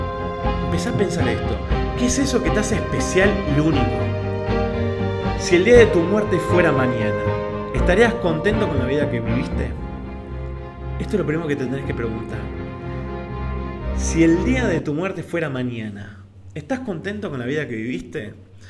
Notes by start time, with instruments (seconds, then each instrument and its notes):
Already playing: french horn section F3 G#4, trumpet section C5, violin section F5
0.18 double bass section F1, cello section F2, viola section C4, violin section G#4
0.43 double bass section F1, cello section F2, viola section C4, violin section G#4, taiko
0.69 double bass section F1, cello section F2, viola section C4, violin section G4, taiko low-mid
0.94 double bass section F1, cello section F2, viola section C4, violin section G#4, taiko mid
1.19 double bass section F1, cello section F2, viola section C4, violin section G#4, taiko low-mid
1.44 double bass section F1, cello section F2, viola section C4, violin section G4, taiko low
1.70 double bass section C2, cello section C3, french horn section D#3 G4, viola section C4, violin section G4 D#5, trumpet section C5, taiko
1.95 double bass section C2, cello section C3, viola section C4, violin section F4
2.21 double bass section C2, cello section C3, viola section C4, violin section G4
2.45 double bass section C2, cello section C3, viola section C4, violin section G4, taiko
2.71 double bass section C2, cello section C3, viola section C4, violin section F4, taiko low-mid
2.96 double bass section C2, cello section C3, viola section C4, violin section G4
3.21 double bass section C2, cello section C3, viola section C4, violin section G4, taiko
3.47 double bass section C2, cello section C3, viola section C4, violin section F4
3.71 double bass section G1, cello section G2, french horn section D3, viola section A#3, violin section G4, trumpet section A#4, taiko
3.97 double bass section G1, cello section G2, viola section A#3, violin section F4
4.22 double bass section G1, cello section G2, viola section A#3, violin section G4
4.47 double bass section G1, cello section G2, viola section A#3, violin section G4, taiko
4.73 double bass section G1, cello section G2, viola section A#3, violin section F4 D5, taiko low-mid
4.98 double bass section G1, cello section G2, viola section A#3, violin section G4
5.23 double bass section G1, cello section G2, viola section A#3, violin section G4, taiko
5.48 double bass section G1, cello section G2, viola section A#3, violin section F4
5.74 double bass section G#1, cello section G#2, french horn section D#3 G#4, viola section G#3, violin section D#4 C5, trumpet section C5, taiko
5.99 double bass section G#1, cello section G#2, viola section G#3, violin section D4
6.24 double bass section G#1, cello section G#2, viola section G#3, violin section D#4
6.50 double bass section G#1, cello section G#2, viola section G#3, violin section D#4, taiko
6.75 double bass section G#1, cello section G#2, viola section G#3, violin section D4, taiko low-mid
7.00 double bass section G#1, cello section G#2, viola section G#3, violin section D#4
7.25 double bass section G#1, cello section G#2, viola section G#3, violin section D#4, taiko
7.50 double bass section G#1, cello section G#2, viola section G#3, violin section D4
7.75 double bass section A#1, cello section A#2, french horn section F3 A#4, viola section F3, violin section D4 A#4, trumpet section D5, taiko
8.00 double bass section A#1, cello section A#2, viola section F3, violin section C4
8.26 double bass section A#1, cello section A#2, viola section F3, violin section D4
8.49 double bass section A#1, cello section A#2, viola section F3, taiko
8.54 violin section D4
8.75 double bass section A#1, cello section A#2, viola section F3, violin section C4, taiko low-mid
9.01 double bass section A#1, cello section A#2, viola section F3, violin section D4, taiko high
9.26 double bass section A#1, cello section A#2, viola section F3, violin section D4, taiko high
9.51 double bass section A#1, cello section A#2, viola section F3, violin section C4, taiko low
9.76 double bass section C2, timpani C3, cello section C3, viola section F3, french horn section G#3 F4, violin section F4 G#4, taiko
10.02 viola section F3, violin section F4 G#4
10.27 double bass section C2, cello section C3, viola section F3, violin section F4 G#4
10.53 viola section F3, violin section F4 G#4
10.78 double bass section C2, cello section C3, viola section F3, violin section F4 G#4
11.03 viola section F3, violin section F4 G#4
11.28 double bass section C2, cello section C3, viola section F3, violin section F4 G#4
11.53 viola section F3, violin section F4 G#4
11.78 double bass section C2, cello section C3, viola section F3, violin section F4 G#4
12.02 viola section F3, violin section F4 G#4
12.29 double bass section C2, cello section C3, viola section F3, violin section F4 G#4
12.55 viola section F3, violin section F4 G#4
12.79 double bass section C2, cello section C3, viola section F3, violin section F4 G#4
13.05 viola section F3, violin section F4 G#4
13.30 double bass section C2, cello section C3, viola section F3, violin section F4 G#4
13.55 viola section F3, violin section F4 G#4
13.80 double bass section C2, timpani C3, cello section C3, viola section G3, french horn section A#3 D#4, violin section D#4 A#4, taiko
13.88 timpani C3
13.95 timpani C3
14.02 timpani C3, viola section G3, violin section D#4 A#4
14.10 timpani C3
14.18 timpani C3
14.26 timpani C3
14.30 double bass section C2, cello section C3, timpani C3, viola section G3, violin section D#4 A#4
14.40 timpani C3
14.48 timpani C3
14.55 timpani C3, viola section G3, violin section D#4 A#4
14.62 timpani C3
14.70 timpani C3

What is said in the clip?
Empezá a pensar esto. ¿Qué es eso que te hace especial y único? Si el día de tu muerte fuera mañana, ¿estarías contento con la vida que viviste? Esto es lo primero que te tenés que preguntar. Si el día de tu muerte fuera mañana, ¿estás contento con la vida que viviste?